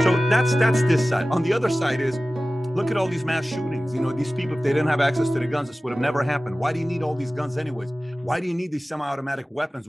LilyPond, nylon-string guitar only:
\new Staff \with { instrumentName = "Nylon-string guitar" } { \time 5/8 \key b \major \tempo 4 = 129 dis'4 cis'8 dis'8 dis'8 | cis'4 e'8 dis'8 dis'8 | cis'4 e'8 dis'8 dis'8 | cis'4 e'8 dis'8 dis'8 |
cis'4 e'8 dis'8 dis'8 | <b dis' fis' b'>2~ <b dis' fis' b'>8~ | <b dis' fis' b'>2~ <b dis' fis' b'>8 | }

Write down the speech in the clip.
So that's that's this side. On the other side is Look at all these mass shootings. You know, these people, if they didn't have access to the guns, this would have never happened. Why do you need all these guns, anyways? Why do you need these semi automatic weapons?